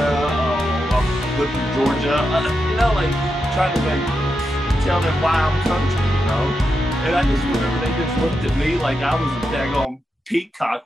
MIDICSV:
0, 0, Header, 1, 6, 480
1, 0, Start_track
1, 0, Tempo, 630915
1, 693, Time_signature, 6, 3, 24, 8
1, 7494, End_track
2, 0, Start_track
2, 0, Title_t, "Lead electric guitar"
2, 0, Program_c, 0, 29
2, 0, Note_on_c, 0, 69, 75
2, 0, Note_on_c, 0, 81, 97
2, 200, Note_off_c, 0, 69, 0
2, 218, Note_on_c, 0, 67, 76
2, 226, Note_off_c, 0, 81, 0
2, 228, Note_on_c, 0, 79, 108
2, 666, Note_off_c, 0, 67, 0
2, 671, Note_off_c, 0, 79, 0
2, 687, Note_on_c, 0, 66, 85
2, 699, Note_on_c, 0, 78, 103
2, 914, Note_off_c, 0, 66, 0
2, 920, Note_off_c, 0, 78, 0
2, 938, Note_on_c, 0, 63, 78
2, 943, Note_on_c, 0, 75, 80
2, 1387, Note_off_c, 0, 63, 0
2, 1388, Note_off_c, 0, 75, 0
2, 1417, Note_on_c, 0, 63, 70
2, 1426, Note_on_c, 0, 75, 84
2, 1640, Note_off_c, 0, 63, 0
2, 1662, Note_on_c, 0, 66, 83
2, 1666, Note_on_c, 0, 78, 101
2, 1668, Note_off_c, 0, 75, 0
2, 2109, Note_off_c, 0, 66, 0
2, 2111, Note_off_c, 0, 78, 0
2, 2141, Note_on_c, 0, 65, 73
2, 2145, Note_on_c, 0, 77, 99
2, 2829, Note_off_c, 0, 65, 0
2, 2857, Note_off_c, 0, 77, 0
2, 2860, Note_on_c, 0, 65, 65
2, 2866, Note_on_c, 0, 77, 89
2, 3081, Note_off_c, 0, 65, 0
2, 3105, Note_on_c, 0, 68, 84
2, 3107, Note_on_c, 0, 80, 97
2, 3108, Note_off_c, 0, 77, 0
2, 3550, Note_off_c, 0, 80, 0
2, 3551, Note_off_c, 0, 68, 0
2, 3584, Note_on_c, 0, 69, 76
2, 3585, Note_on_c, 0, 81, 91
2, 3804, Note_off_c, 0, 69, 0
2, 3827, Note_off_c, 0, 81, 0
2, 3828, Note_on_c, 0, 66, 75
2, 3832, Note_on_c, 0, 78, 96
2, 4272, Note_off_c, 0, 66, 0
2, 4299, Note_off_c, 0, 78, 0
2, 4307, Note_on_c, 0, 66, 69
2, 4311, Note_on_c, 0, 78, 76
2, 4526, Note_off_c, 0, 66, 0
2, 4543, Note_on_c, 0, 68, 68
2, 4545, Note_off_c, 0, 78, 0
2, 4548, Note_on_c, 0, 80, 88
2, 4764, Note_off_c, 0, 68, 0
2, 4788, Note_off_c, 0, 80, 0
2, 4795, Note_on_c, 0, 78, 83
2, 4802, Note_on_c, 0, 66, 70
2, 5013, Note_off_c, 0, 66, 0
2, 5032, Note_off_c, 0, 78, 0
2, 5033, Note_on_c, 0, 63, 71
2, 5041, Note_on_c, 0, 75, 97
2, 5248, Note_off_c, 0, 63, 0
2, 5266, Note_on_c, 0, 61, 70
2, 5267, Note_off_c, 0, 75, 0
2, 5270, Note_on_c, 0, 73, 75
2, 5711, Note_off_c, 0, 61, 0
2, 5732, Note_on_c, 0, 59, 56
2, 5734, Note_on_c, 0, 71, 68
2, 5755, Note_off_c, 0, 73, 0
2, 6244, Note_off_c, 0, 59, 0
2, 6244, Note_off_c, 0, 71, 0
2, 6943, Note_on_c, 0, 74, 92
2, 7172, Note_off_c, 0, 74, 0
2, 7182, Note_on_c, 0, 71, 84
2, 7494, Note_off_c, 0, 71, 0
2, 7494, End_track
3, 0, Start_track
3, 0, Title_t, "Clean electric guitar"
3, 0, Program_c, 1, 27
3, 7174, Note_on_c, 1, 66, 67
3, 7415, Note_on_c, 1, 63, 72
3, 7494, Note_off_c, 1, 63, 0
3, 7494, Note_off_c, 1, 66, 0
3, 7494, End_track
4, 0, Start_track
4, 0, Title_t, "Distorted electric guitar"
4, 0, Program_c, 2, 30
4, 0, Note_on_c, 2, 51, 80
4, 0, Note_on_c, 2, 55, 57
4, 0, Note_on_c, 2, 58, 69
4, 0, Note_on_c, 2, 63, 72
4, 195, Note_off_c, 2, 51, 0
4, 200, Note_off_c, 2, 55, 0
4, 204, Note_on_c, 2, 51, 70
4, 207, Note_off_c, 2, 58, 0
4, 209, Note_on_c, 2, 55, 76
4, 211, Note_off_c, 2, 63, 0
4, 216, Note_on_c, 2, 58, 75
4, 220, Note_on_c, 2, 63, 87
4, 440, Note_off_c, 2, 63, 0
4, 448, Note_off_c, 2, 58, 0
4, 449, Note_on_c, 2, 63, 76
4, 455, Note_off_c, 2, 55, 0
4, 457, Note_on_c, 2, 58, 66
4, 465, Note_on_c, 2, 55, 60
4, 675, Note_off_c, 2, 51, 0
4, 677, Note_off_c, 2, 63, 0
4, 681, Note_off_c, 2, 58, 0
4, 685, Note_off_c, 2, 55, 0
4, 686, Note_on_c, 2, 47, 98
4, 693, Note_on_c, 2, 54, 106
4, 698, Note_on_c, 2, 59, 99
4, 702, Note_on_c, 2, 63, 97
4, 919, Note_off_c, 2, 63, 0
4, 928, Note_off_c, 2, 59, 0
4, 928, Note_on_c, 2, 63, 79
4, 937, Note_off_c, 2, 54, 0
4, 937, Note_on_c, 2, 59, 69
4, 946, Note_on_c, 2, 54, 59
4, 1162, Note_off_c, 2, 47, 0
4, 1167, Note_off_c, 2, 54, 0
4, 1171, Note_on_c, 2, 47, 73
4, 1173, Note_off_c, 2, 59, 0
4, 1176, Note_on_c, 2, 54, 90
4, 1178, Note_off_c, 2, 63, 0
4, 1182, Note_on_c, 2, 59, 83
4, 1187, Note_on_c, 2, 63, 93
4, 1404, Note_off_c, 2, 63, 0
4, 1413, Note_off_c, 2, 59, 0
4, 1413, Note_on_c, 2, 63, 81
4, 1421, Note_off_c, 2, 54, 0
4, 1422, Note_on_c, 2, 59, 76
4, 1430, Note_on_c, 2, 54, 67
4, 1640, Note_off_c, 2, 47, 0
4, 1644, Note_off_c, 2, 54, 0
4, 1649, Note_on_c, 2, 47, 75
4, 1652, Note_off_c, 2, 59, 0
4, 1653, Note_on_c, 2, 54, 78
4, 1656, Note_off_c, 2, 63, 0
4, 1661, Note_on_c, 2, 59, 82
4, 1665, Note_on_c, 2, 63, 83
4, 1873, Note_off_c, 2, 63, 0
4, 1882, Note_on_c, 2, 63, 77
4, 1883, Note_off_c, 2, 59, 0
4, 1890, Note_off_c, 2, 54, 0
4, 1892, Note_on_c, 2, 59, 67
4, 1899, Note_on_c, 2, 54, 62
4, 2115, Note_off_c, 2, 63, 0
4, 2117, Note_off_c, 2, 47, 0
4, 2120, Note_off_c, 2, 59, 0
4, 2120, Note_on_c, 2, 49, 98
4, 2123, Note_off_c, 2, 54, 0
4, 2127, Note_on_c, 2, 53, 86
4, 2134, Note_on_c, 2, 56, 107
4, 2137, Note_on_c, 2, 61, 107
4, 2363, Note_off_c, 2, 61, 0
4, 2366, Note_on_c, 2, 61, 70
4, 2368, Note_off_c, 2, 56, 0
4, 2376, Note_off_c, 2, 53, 0
4, 2377, Note_on_c, 2, 56, 61
4, 2385, Note_on_c, 2, 53, 60
4, 2597, Note_off_c, 2, 49, 0
4, 2605, Note_off_c, 2, 53, 0
4, 2606, Note_on_c, 2, 49, 85
4, 2608, Note_off_c, 2, 56, 0
4, 2614, Note_on_c, 2, 53, 83
4, 2617, Note_on_c, 2, 56, 90
4, 2621, Note_off_c, 2, 61, 0
4, 2624, Note_on_c, 2, 61, 87
4, 2840, Note_off_c, 2, 61, 0
4, 2846, Note_off_c, 2, 56, 0
4, 2849, Note_on_c, 2, 61, 79
4, 2855, Note_off_c, 2, 53, 0
4, 2856, Note_on_c, 2, 56, 73
4, 2864, Note_on_c, 2, 53, 64
4, 3083, Note_off_c, 2, 49, 0
4, 3092, Note_off_c, 2, 53, 0
4, 3092, Note_on_c, 2, 49, 80
4, 3093, Note_off_c, 2, 56, 0
4, 3100, Note_off_c, 2, 61, 0
4, 3101, Note_on_c, 2, 53, 89
4, 3103, Note_on_c, 2, 56, 79
4, 3109, Note_on_c, 2, 61, 82
4, 3323, Note_off_c, 2, 61, 0
4, 3329, Note_off_c, 2, 56, 0
4, 3332, Note_on_c, 2, 61, 70
4, 3338, Note_off_c, 2, 53, 0
4, 3338, Note_on_c, 2, 56, 73
4, 3347, Note_on_c, 2, 53, 61
4, 3560, Note_off_c, 2, 49, 0
4, 3560, Note_off_c, 2, 61, 0
4, 3563, Note_off_c, 2, 56, 0
4, 3567, Note_off_c, 2, 53, 0
4, 3577, Note_on_c, 2, 42, 92
4, 3581, Note_on_c, 2, 49, 99
4, 3585, Note_on_c, 2, 54, 96
4, 3590, Note_on_c, 2, 57, 107
4, 3594, Note_on_c, 2, 61, 105
4, 3802, Note_off_c, 2, 61, 0
4, 3811, Note_on_c, 2, 61, 78
4, 3814, Note_off_c, 2, 57, 0
4, 3823, Note_on_c, 2, 57, 71
4, 3827, Note_off_c, 2, 54, 0
4, 3830, Note_on_c, 2, 54, 68
4, 4048, Note_off_c, 2, 49, 0
4, 4057, Note_off_c, 2, 42, 0
4, 4057, Note_on_c, 2, 49, 83
4, 4058, Note_off_c, 2, 54, 0
4, 4058, Note_off_c, 2, 57, 0
4, 4061, Note_on_c, 2, 54, 80
4, 4062, Note_off_c, 2, 61, 0
4, 4067, Note_on_c, 2, 57, 86
4, 4071, Note_on_c, 2, 61, 84
4, 4289, Note_off_c, 2, 61, 0
4, 4298, Note_on_c, 2, 61, 89
4, 4300, Note_off_c, 2, 57, 0
4, 4309, Note_on_c, 2, 57, 73
4, 4311, Note_off_c, 2, 54, 0
4, 4314, Note_on_c, 2, 54, 69
4, 4529, Note_off_c, 2, 49, 0
4, 4539, Note_on_c, 2, 49, 71
4, 4541, Note_off_c, 2, 54, 0
4, 4543, Note_off_c, 2, 57, 0
4, 4544, Note_on_c, 2, 54, 80
4, 4545, Note_off_c, 2, 61, 0
4, 4552, Note_on_c, 2, 57, 80
4, 4554, Note_on_c, 2, 61, 80
4, 4767, Note_off_c, 2, 61, 0
4, 4776, Note_off_c, 2, 57, 0
4, 4776, Note_on_c, 2, 61, 82
4, 4785, Note_on_c, 2, 57, 62
4, 4790, Note_off_c, 2, 54, 0
4, 4793, Note_on_c, 2, 54, 60
4, 5002, Note_off_c, 2, 61, 0
4, 5003, Note_off_c, 2, 49, 0
4, 5006, Note_off_c, 2, 57, 0
4, 5020, Note_on_c, 2, 47, 95
4, 5023, Note_off_c, 2, 54, 0
4, 5026, Note_on_c, 2, 54, 112
4, 5031, Note_on_c, 2, 59, 99
4, 5036, Note_on_c, 2, 63, 99
4, 5249, Note_off_c, 2, 63, 0
4, 5258, Note_on_c, 2, 63, 79
4, 5260, Note_off_c, 2, 59, 0
4, 5265, Note_off_c, 2, 54, 0
4, 5269, Note_on_c, 2, 59, 73
4, 5275, Note_on_c, 2, 54, 66
4, 5485, Note_off_c, 2, 47, 0
4, 5494, Note_off_c, 2, 54, 0
4, 5495, Note_on_c, 2, 47, 77
4, 5500, Note_off_c, 2, 59, 0
4, 5503, Note_off_c, 2, 63, 0
4, 5503, Note_on_c, 2, 54, 80
4, 5509, Note_on_c, 2, 59, 89
4, 5513, Note_on_c, 2, 63, 90
4, 5725, Note_off_c, 2, 63, 0
4, 5733, Note_off_c, 2, 59, 0
4, 5734, Note_on_c, 2, 63, 74
4, 5740, Note_off_c, 2, 54, 0
4, 5743, Note_on_c, 2, 59, 73
4, 5749, Note_on_c, 2, 54, 63
4, 5963, Note_off_c, 2, 47, 0
4, 5970, Note_off_c, 2, 54, 0
4, 5972, Note_on_c, 2, 47, 73
4, 5976, Note_off_c, 2, 59, 0
4, 5979, Note_on_c, 2, 54, 76
4, 5980, Note_off_c, 2, 63, 0
4, 5985, Note_on_c, 2, 59, 82
4, 5989, Note_on_c, 2, 63, 95
4, 6204, Note_off_c, 2, 63, 0
4, 6210, Note_off_c, 2, 59, 0
4, 6213, Note_on_c, 2, 63, 69
4, 6219, Note_off_c, 2, 54, 0
4, 6219, Note_on_c, 2, 59, 64
4, 6228, Note_on_c, 2, 54, 63
4, 6439, Note_off_c, 2, 47, 0
4, 6439, Note_off_c, 2, 63, 0
4, 6443, Note_off_c, 2, 59, 0
4, 6445, Note_off_c, 2, 54, 0
4, 6448, Note_on_c, 2, 47, 82
4, 6454, Note_on_c, 2, 54, 84
4, 6462, Note_on_c, 2, 59, 81
4, 6465, Note_on_c, 2, 63, 93
4, 6682, Note_off_c, 2, 63, 0
4, 6691, Note_off_c, 2, 59, 0
4, 6691, Note_on_c, 2, 63, 71
4, 6698, Note_off_c, 2, 54, 0
4, 6701, Note_on_c, 2, 59, 62
4, 6707, Note_on_c, 2, 54, 52
4, 6923, Note_off_c, 2, 47, 0
4, 6927, Note_off_c, 2, 54, 0
4, 6932, Note_on_c, 2, 47, 75
4, 6935, Note_off_c, 2, 59, 0
4, 6937, Note_off_c, 2, 63, 0
4, 6937, Note_on_c, 2, 54, 66
4, 6944, Note_on_c, 2, 59, 75
4, 6946, Note_on_c, 2, 63, 77
4, 7161, Note_off_c, 2, 63, 0
4, 7165, Note_off_c, 2, 59, 0
4, 7170, Note_on_c, 2, 63, 92
4, 7172, Note_off_c, 2, 54, 0
4, 7174, Note_off_c, 2, 47, 0
4, 7174, Note_on_c, 2, 59, 76
4, 7181, Note_on_c, 2, 54, 80
4, 7183, Note_on_c, 2, 47, 72
4, 7494, Note_off_c, 2, 47, 0
4, 7494, Note_off_c, 2, 54, 0
4, 7494, Note_off_c, 2, 59, 0
4, 7494, Note_off_c, 2, 63, 0
4, 7494, End_track
5, 0, Start_track
5, 0, Title_t, "Picked electric bass"
5, 0, Program_c, 3, 34
5, 0, Note_on_c, 3, 39, 89
5, 141, Note_off_c, 3, 39, 0
5, 208, Note_on_c, 3, 39, 91
5, 383, Note_off_c, 3, 39, 0
5, 448, Note_on_c, 3, 39, 87
5, 623, Note_off_c, 3, 39, 0
5, 691, Note_on_c, 3, 35, 92
5, 1039, Note_off_c, 3, 35, 0
5, 1171, Note_on_c, 3, 35, 103
5, 1346, Note_off_c, 3, 35, 0
5, 1405, Note_on_c, 3, 35, 85
5, 1582, Note_off_c, 3, 35, 0
5, 1649, Note_on_c, 3, 35, 97
5, 1825, Note_off_c, 3, 35, 0
5, 1887, Note_on_c, 3, 39, 89
5, 2134, Note_off_c, 3, 39, 0
5, 2134, Note_on_c, 3, 37, 97
5, 2481, Note_off_c, 3, 37, 0
5, 2611, Note_on_c, 3, 37, 99
5, 2786, Note_off_c, 3, 37, 0
5, 2857, Note_on_c, 3, 37, 92
5, 3030, Note_off_c, 3, 37, 0
5, 3098, Note_on_c, 3, 37, 98
5, 3270, Note_off_c, 3, 37, 0
5, 3331, Note_on_c, 3, 37, 96
5, 3576, Note_off_c, 3, 37, 0
5, 3576, Note_on_c, 3, 30, 96
5, 3922, Note_off_c, 3, 30, 0
5, 4051, Note_on_c, 3, 30, 101
5, 4226, Note_off_c, 3, 30, 0
5, 4294, Note_on_c, 3, 30, 82
5, 4468, Note_off_c, 3, 30, 0
5, 4531, Note_on_c, 3, 30, 102
5, 4706, Note_off_c, 3, 30, 0
5, 4769, Note_on_c, 3, 37, 87
5, 4945, Note_off_c, 3, 37, 0
5, 5018, Note_on_c, 3, 35, 93
5, 5363, Note_off_c, 3, 35, 0
5, 5501, Note_on_c, 3, 35, 93
5, 5672, Note_off_c, 3, 35, 0
5, 5735, Note_on_c, 3, 35, 88
5, 5908, Note_off_c, 3, 35, 0
5, 5973, Note_on_c, 3, 35, 94
5, 6147, Note_off_c, 3, 35, 0
5, 6213, Note_on_c, 3, 35, 92
5, 6451, Note_off_c, 3, 35, 0
5, 6454, Note_on_c, 3, 35, 91
5, 6846, Note_off_c, 3, 35, 0
5, 6930, Note_on_c, 3, 35, 85
5, 7128, Note_off_c, 3, 35, 0
5, 7168, Note_on_c, 3, 35, 75
5, 7367, Note_off_c, 3, 35, 0
5, 7407, Note_on_c, 3, 35, 87
5, 7494, Note_off_c, 3, 35, 0
5, 7494, End_track
6, 0, Start_track
6, 0, Title_t, "Drums"
6, 217, Note_on_c, 9, 51, 75
6, 293, Note_off_c, 9, 51, 0
6, 454, Note_on_c, 9, 51, 82
6, 530, Note_off_c, 9, 51, 0
6, 691, Note_on_c, 9, 49, 116
6, 693, Note_on_c, 9, 36, 111
6, 767, Note_off_c, 9, 49, 0
6, 769, Note_off_c, 9, 36, 0
6, 934, Note_on_c, 9, 51, 88
6, 1010, Note_off_c, 9, 51, 0
6, 1176, Note_on_c, 9, 51, 79
6, 1252, Note_off_c, 9, 51, 0
6, 1415, Note_on_c, 9, 51, 105
6, 1416, Note_on_c, 9, 38, 113
6, 1491, Note_off_c, 9, 51, 0
6, 1492, Note_off_c, 9, 38, 0
6, 1655, Note_on_c, 9, 51, 83
6, 1731, Note_off_c, 9, 51, 0
6, 1894, Note_on_c, 9, 51, 84
6, 1970, Note_off_c, 9, 51, 0
6, 2135, Note_on_c, 9, 36, 122
6, 2136, Note_on_c, 9, 51, 112
6, 2211, Note_off_c, 9, 36, 0
6, 2212, Note_off_c, 9, 51, 0
6, 2375, Note_on_c, 9, 51, 90
6, 2451, Note_off_c, 9, 51, 0
6, 2617, Note_on_c, 9, 51, 77
6, 2693, Note_off_c, 9, 51, 0
6, 2859, Note_on_c, 9, 51, 113
6, 2860, Note_on_c, 9, 38, 118
6, 2935, Note_off_c, 9, 51, 0
6, 2936, Note_off_c, 9, 38, 0
6, 3099, Note_on_c, 9, 51, 84
6, 3175, Note_off_c, 9, 51, 0
6, 3341, Note_on_c, 9, 51, 83
6, 3418, Note_off_c, 9, 51, 0
6, 3579, Note_on_c, 9, 36, 120
6, 3582, Note_on_c, 9, 51, 117
6, 3655, Note_off_c, 9, 36, 0
6, 3658, Note_off_c, 9, 51, 0
6, 3819, Note_on_c, 9, 51, 89
6, 3895, Note_off_c, 9, 51, 0
6, 4063, Note_on_c, 9, 51, 81
6, 4139, Note_off_c, 9, 51, 0
6, 4304, Note_on_c, 9, 51, 102
6, 4305, Note_on_c, 9, 38, 115
6, 4381, Note_off_c, 9, 38, 0
6, 4381, Note_off_c, 9, 51, 0
6, 4545, Note_on_c, 9, 51, 73
6, 4621, Note_off_c, 9, 51, 0
6, 4783, Note_on_c, 9, 51, 77
6, 4859, Note_off_c, 9, 51, 0
6, 5021, Note_on_c, 9, 36, 118
6, 5023, Note_on_c, 9, 51, 100
6, 5097, Note_off_c, 9, 36, 0
6, 5099, Note_off_c, 9, 51, 0
6, 5263, Note_on_c, 9, 51, 82
6, 5339, Note_off_c, 9, 51, 0
6, 5501, Note_on_c, 9, 36, 76
6, 5501, Note_on_c, 9, 51, 74
6, 5577, Note_off_c, 9, 36, 0
6, 5577, Note_off_c, 9, 51, 0
6, 5738, Note_on_c, 9, 51, 103
6, 5739, Note_on_c, 9, 38, 122
6, 5815, Note_off_c, 9, 38, 0
6, 5815, Note_off_c, 9, 51, 0
6, 5977, Note_on_c, 9, 51, 81
6, 6053, Note_off_c, 9, 51, 0
6, 6216, Note_on_c, 9, 38, 66
6, 6292, Note_off_c, 9, 38, 0
6, 6337, Note_on_c, 9, 43, 101
6, 6413, Note_off_c, 9, 43, 0
6, 6454, Note_on_c, 9, 57, 104
6, 6456, Note_on_c, 9, 36, 114
6, 6530, Note_off_c, 9, 57, 0
6, 6532, Note_off_c, 9, 36, 0
6, 6695, Note_on_c, 9, 51, 72
6, 6771, Note_off_c, 9, 51, 0
6, 6933, Note_on_c, 9, 51, 66
6, 7009, Note_off_c, 9, 51, 0
6, 7173, Note_on_c, 9, 51, 84
6, 7174, Note_on_c, 9, 38, 102
6, 7249, Note_off_c, 9, 51, 0
6, 7250, Note_off_c, 9, 38, 0
6, 7414, Note_on_c, 9, 51, 65
6, 7490, Note_off_c, 9, 51, 0
6, 7494, End_track
0, 0, End_of_file